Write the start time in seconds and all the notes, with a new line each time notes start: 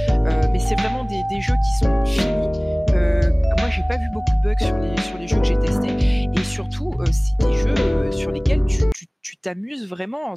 Already playing: D5
0.07 A1 A3 C#4 E4 G4 A#4 F#5, kick, closed hi-hat
0.30 snare
0.43 kick, closed hi-hat, shaker
0.65 G5
0.78 snare, closed hi-hat
1.13 shaker
1.34 A#1
1.48 kick, closed hi-hat
1.81 A3 C#4 E4 G4 C#5, kick, closed hi-hat, shaker
2.16 D#2 G3 A#3 D#4 F4 A#4 D#5, snare, closed hi-hat
2.54 shaker
2.86 D2 A3 D4 E4 F#4 D5, kick, closed hi-hat
3.22 C#5, kick, closed hi-hat, shaker
3.44 E5
3.58 F#5, snare, closed hi-hat
3.92 shaker
4.13 E2
4.27 kick, closed hi-hat
4.60 F#2 A3 D4 E4 F#4 C#5, closed hi-hat, shaker
4.97 snare, closed hi-hat
5.30 G1 A3 D4 E4 G4 A#4, kick, shaker
5.40 B4
5.67 G1, closed hi-hat
5.89 snare
6.01 kick, closed hi-hat, shaker
6.37 snare, closed hi-hat
6.71 shaker
6.92 B1
7.06 kick, closed hi-hat
7.39 A1 A3 D4 E4 G4 B4, kick, closed hi-hat, shaker
7.62 G1
7.74 E1 G3 D4 E4 F#4 B4, snare, closed hi-hat
8.11 D#1, shaker
8.45 E1 G3 D4 F#4, kick, closed hi-hat
8.80 A4, kick, closed hi-hat, shaker